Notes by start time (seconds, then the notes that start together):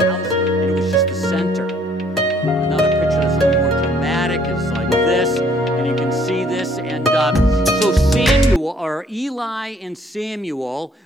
Already playing: F#2 F#3 D#4 F#4 A#4 A#5
0.00 C#5
0.25 B4
0.30 A#4
0.47 closed hi-hat
0.77 closed hi-hat
0.93 C#5
1.08 closed hi-hat
1.23 A#4
1.39 closed hi-hat
1.69 closed hi-hat
2.00 closed hi-hat
2.17 D#5
2.30 closed hi-hat
2.43 D#2 A#2 D#3 C#4 F#4 G#4 F5
2.48 F5
2.79 D#5
2.92 closed hi-hat
3.22 closed hi-hat
3.40 C#5
3.53 closed hi-hat
3.71 A#4
3.83 closed hi-hat
4.14 closed hi-hat
4.45 closed hi-hat
4.75 closed hi-hat
4.88 B2 B3 D#4 F#4 A#4 C#5
4.92 D#5 F5
5.36 closed hi-hat
5.67 closed hi-hat
5.98 closed hi-hat
6.28 closed hi-hat
6.59 closed hi-hat
6.90 closed hi-hat
7.06 D#5
7.21 closed hi-hat
7.33 F#1 F#3 C#4 D#4 A#4, kick, low conga, shaker
7.38 D#5
7.66 D#5, shaker
7.82 closed hi-hat, shaker
7.97 C#2, shaker
8.12 closed hi-hat, low conga
8.27 F#1 C#5, kick, clap, shaker
8.43 closed hi-hat, shaker